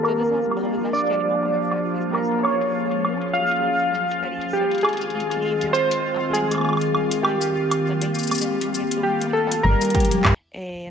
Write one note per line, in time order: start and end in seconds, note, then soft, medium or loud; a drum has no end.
0.00 4.51 A#3 medium
0.00 9.66 F4 medium
0.00 2.11 G4 medium
0.00 0.90 A#4 medium
0.00 9.66 F5 medium
0.05 4.51 F3 medium
0.05 2.13 D4 medium
0.05 high woodblock medium
0.21 closed hi-hat soft
0.21 cabasa medium
0.51 closed hi-hat medium
0.51 high woodblock soft
0.81 closed hi-hat soft
0.93 1.80 D5 medium
0.93 cabasa medium
1.11 closed hi-hat medium
1.55 cabasa medium
1.71 closed hi-hat medium
1.71 high woodblock soft
2.01 closed hi-hat soft
2.13 4.52 C#4 medium
2.13 4.52 G#4 medium
2.13 2.42 A#4 medium
2.13 high woodblock soft
2.31 closed hi-hat medium
2.43 3.37 C#5 medium
2.43 high woodblock medium
2.61 closed hi-hat soft
2.61 cabasa medium
2.91 closed hi-hat medium
3.05 high woodblock soft
3.21 closed hi-hat soft
3.33 4.20 F5 loud
3.33 cabasa medium
3.51 closed hi-hat medium
3.95 cabasa medium
4.11 closed hi-hat medium
4.41 closed hi-hat soft
4.53 9.61 D#3 medium
4.53 7.22 G#3 medium
4.53 9.61 C4 medium
4.53 7.22 F4 medium
4.53 4.85 G4 medium
4.71 closed hi-hat soft
4.75 closed hi-hat soft
4.78 closed hi-hat soft
4.81 5.77 G#4 medium
4.81 closed hi-hat soft
4.85 closed hi-hat soft
4.85 high woodblock medium
4.89 closed hi-hat soft
4.93 closed hi-hat soft
4.97 closed hi-hat medium
5.01 cabasa medium
5.10 closed hi-hat soft
5.20 closed hi-hat soft
5.31 closed hi-hat medium
5.61 closed hi-hat soft
5.73 6.30 C5 loud
5.73 cabasa medium
5.91 closed hi-hat medium
6.33 7.27 G#4 medium
6.33 cabasa medium
6.51 closed hi-hat medium
6.51 high woodblock soft
6.55 high woodblock soft
6.58 high woodblock soft
6.61 high woodblock soft
6.65 high woodblock soft
6.69 high woodblock soft
6.73 high woodblock soft
6.77 high woodblock soft
6.81 closed hi-hat soft
6.95 high woodblock soft
7.11 closed hi-hat medium
7.23 9.62 A#3 medium
7.23 9.00 G4 medium
7.23 9.62 G4 medium
7.23 high woodblock medium
7.41 cabasa medium
7.71 closed hi-hat medium
7.71 high woodblock medium
8.01 closed hi-hat medium
8.15 cabasa soft
8.19 cabasa soft
8.23 cabasa soft
8.27 cabasa soft
8.31 cabasa soft
8.31 high woodblock soft
8.35 cabasa soft
8.38 cabasa soft
8.41 cabasa medium
8.61 closed hi-hat soft
8.75 cabasa medium
8.91 closed hi-hat medium
9.03 9.35 G4 medium
9.21 closed hi-hat soft
9.33 9.65 A4 medium
9.52 closed hi-hat medium
9.63 9.75 G1 loud
9.63 10.35 F3 medium
9.63 9.79 G3 medium
9.63 10.35 A#3 medium
9.63 10.35 D4 medium
9.63 10.35 A#4 loud
9.63 10.35 G5 medium
9.63 10.35 A#6 medium
9.81 closed hi-hat soft
9.81 cabasa medium
9.85 closed hi-hat soft
9.90 closed hi-hat soft
9.95 10.11 G4 loud
9.95 kick loud
9.95 closed hi-hat soft
9.95 high tom soft
9.99 closed hi-hat soft
9.99 high tom soft
10.03 closed hi-hat soft
10.03 high tom soft
10.07 high tom medium
10.11 closed hi-hat medium
10.11 high tom medium
10.15 high tom medium
10.18 high tom medium
10.21 10.35 G2 medium
10.21 kick loud
10.21 clap loud
10.21 high tom medium
10.21 high woodblock medium